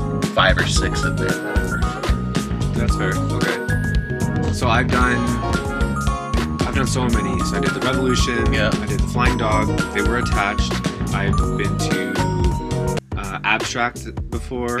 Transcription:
Already playing: G#1 C#3 G#3 A#3 C4 C#4 F4 G#4 C#6
0.23 G#3, snare, clap, closed hi-hat
0.38 F1, muted clean electric guitar stroke
0.49 F#1, kick, closed hi-hat
0.64 G1 G#3
0.76 G#1 B3 D#4 F#4 A#4 D#6, kick, closed hi-hat
0.91 D#3 B3 G#4, muted clean electric guitar stroke
1.02 G#1 C#4 F#4 A#4 F6, closed hi-hat
1.17 F#3 B3 D#4 F#4 A#4, closed hi-hat
1.30 F#6, snare, clap, closed hi-hat
1.44 D#3 B3 G#4
1.55 A#1 F#3 B3 D#4 A#4 F#6, kick, closed hi-hat
1.72 F6
1.82 D#3 B3 F#4 D#6, kick, closed hi-hat
2.09 B1 A#3, kick, closed hi-hat
2.35 G#3, snare, clap, closed hi-hat
2.50 A#1, muted clean electric guitar stroke
2.62 F#1, closed hi-hat
2.77 G1 G#3
2.89 G#1 B3 D#4 F#4 A#4 D#6, kick, closed hi-hat
3.04 muted clean electric guitar stroke
3.15 G#1 C#4, closed hi-hat
3.30 B3 D#4 F#4 A#4, closed hi-hat
3.42 F#6, snare, clap, closed hi-hat
3.68 G#1 B3 G#6, closed hi-hat
3.95 kick, high tom
4.09 A#3 D#4 F#4 A#4, high tom
4.16 B3
4.21 F#1 A#3, mid tom
4.36 mid tom
4.48 G#3, mid tom
4.63 F1, muted clean electric guitar stroke, mid tom
4.74 G#1, floor tom
4.89 A1 G#3, floor tom
5.01 A#1 C#3 A#3 C4 C#4 F4 G#4 C#6, kick, crash
5.15 F3 C#4 G#4, muted clean electric guitar stroke
5.27 A#1 D#4 F4 G#4, closed hi-hat
5.42 F3 C4 C#4 F4 G#4 A#4
5.54 F6, snare, clap, closed hi-hat
5.69 F3 C#4 G#4
5.80 C#2 F3 C#4 A#4 F6, kick, closed hi-hat
5.96 D#6
6.07 C#3 C4 F4 C#6, kick, closed hi-hat
6.33 D#2 A#3, kick, closed hi-hat
6.60 G#3, snare, clap, closed hi-hat
6.75 C#2, muted clean electric guitar stroke
6.87 G#1, closed hi-hat
7.02 A1 G#3
7.13 A#1 C4 C#4 F4 G#4 C#6, kick, closed hi-hat
7.28 muted clean electric guitar stroke
7.39 A#1 D#4 D#6, closed hi-hat
7.54 C4 C#4 F4 G#4, closed hi-hat
7.66 F6, snare, clap, closed hi-hat
7.93 A#1 C#4 F6, closed hi-hat
8.09 D#6
8.19 C#6, kick, closed hi-hat
8.34 C4 C#4 F4 G#4
8.46 G#1 A#3, kick, closed hi-hat
8.73 G#3, snare, clap, closed hi-hat
8.87 F1, muted clean electric guitar stroke, closed hi-hat
8.99 F#1, kick, closed hi-hat
9.14 G1 G#3
9.25 G#1 G#3 B3 D#4 F#4 A#4 B5, kick, closed hi-hat
9.40 D#3 B3 G#4, muted clean electric guitar stroke
9.52 G#1 C#4 F#4 A#4 B5, closed hi-hat
9.67 F#3 B3 D#4 F#4 A#4
9.79 F6, snare, clap, closed hi-hat
9.93 D#3 B3 G#4
10.05 A#1 F#3 B3 D#4 A#4 F6, kick, closed hi-hat
10.21 D#6
10.32 D#3 B3 F#4 C#6, kick, closed hi-hat
10.58 B1 A#3, kick, closed hi-hat
10.85 G#3, snare, clap, closed hi-hat
11.00 A#1, muted clean electric guitar stroke
11.12 F#1, closed hi-hat
11.26 G1 G#3
11.33 D6
11.38 G#1 B3 D#4 F#4 A#4 D#6, kick, closed hi-hat
11.53 muted clean electric guitar stroke
11.64 G#1 D#4, closed hi-hat
11.79 B3 D#4 F4 F#4 A#4
11.92 F#6, snare, clap, closed hi-hat
12.18 G#1 C#4 A#5, closed hi-hat
12.44 F#1, kick, closed hi-hat
12.59 B3 D#4 F#4 A#4
12.71 F1 D#4, closed hi-hat
12.86 F#1

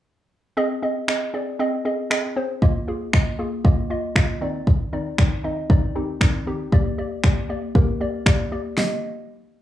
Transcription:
0.57 C4 G#4 D#5
0.82 C4 G#4 D#5
1.08 C4 G#4 D#5, finger snap
1.34 C4 G#4 D5
1.59 C4 G#4 D#5
1.85 C4 G#4 D#5
2.10 C4 G#4 D#5, finger snap
2.36 C4 G#4 C5
2.62 A#3 F4 D#5, kick
2.88 A#3 F4 G#4
3.13 A#3 F4 D#5, finger snap, kick
3.39 A#3 F4 G#4
3.64 A#3 F4 D#5, kick
3.90 A#3 F4 D#5
4.16 A#3 F4 D#5, finger snap, kick
4.41 D#3 C4 D#4 D5
4.67 kick
4.93 D#3 C4 D#4 D5
5.18 D#3 C4 D#4 D5, finger snap, kick
5.44 D#3 C4 D#4 D#5
5.70 D#3 C4 D#4 D5, kick
5.95 D#3 C4 D#4 G4
6.21 D#3 C4 D#4 D5, finger snap, kick
6.47 D#3 C4 D#4 G4
6.72 A#3 G4 D5, kick
6.98 A#3 G4 D5
7.24 A#3 G4 D5, finger snap, kick
7.49 A#3 G4 D5
7.75 A#3 G4 A#4, kick
8.01 A#3 G4 D5
8.26 A#3 G4 D5, finger snap, kick
8.52 A#3 G4 D5
8.78 A#3 G4 D#5, snare, open hi-hat

